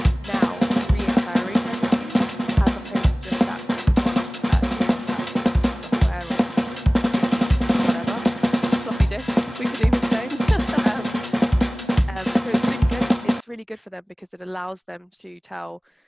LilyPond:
\new DrumStaff \with { instrumentName = "Drums" } \drummode { \time 4/4 \tempo 4 = 161 <hh bd>8 hho16 sn16 <hh sn>16 sn16 <hh sn>16 <hh sn>32 <hh sn>32 hh16 bd16 <hh sn>16 sn16 <hh sn>16 hh16 <hh sn>16 sn16 | <hh sn>16 sn16 <hh sn>16 sn16 <hh sn>16 sn16 hh32 <hh sn>32 <hh sn>16 hh16 sn16 <hh sn>16 bd16 <hh sn>8 hh16 sn16 | <hh bd>8 hho16 sn16 <hh sn>16 sn16 hh16 sn16 hh16 bd16 <hh sn>16 <hh sn>16 <hh sn>16 hh16 hh16 sn16 | <hh bd>16 sn16 <hh sn>16 sn16 <hh sn>16 sn16 <hh sn>16 sn16 hh16 sn16 <hh sn>16 bd16 <hh sn>8 hh16 sn16 |
<hh bd>8 hho16 sn16 <hh sn>16 sn16 <hh sn>16 sn16 hh16 bd16 <hh sn>16 <hh sn>16 <hh sn>16 <hh sn>16 <hh sn>16 <hh sn>16 | <hh bd>16 sn16 <hh sn>32 <hh sn>32 <hh sn>32 <hh sn>32 <hh sn>16 sn16 <hh sn>16 sn16 <hh sn>16 sn16 <hh sn>16 <hh sn>16 <hh sn>16 <hh sn>16 hh16 sn16 | <hh bd>8 hho16 sn16 <hh sn>16 sn16 hh16 sn16 hh16 bd16 <hh sn>16 <hh sn>16 <hh sn>16 hh16 hh16 sn16 | <hh bd>16 sn16 <hh sn>16 sn16 <hh sn>16 sn16 <hh sn>16 sn16 hh16 sn16 <hh sn>16 bd16 <hh sn>8 hh16 sn16 |
<hh bd>8 hho16 sn16 <hh sn>16 sn16 <hh sn>16 <hh sn>32 <hh sn>32 hh16 bd16 <hh sn>16 sn16 <hh sn>16 hh16 <hh sn>8 | }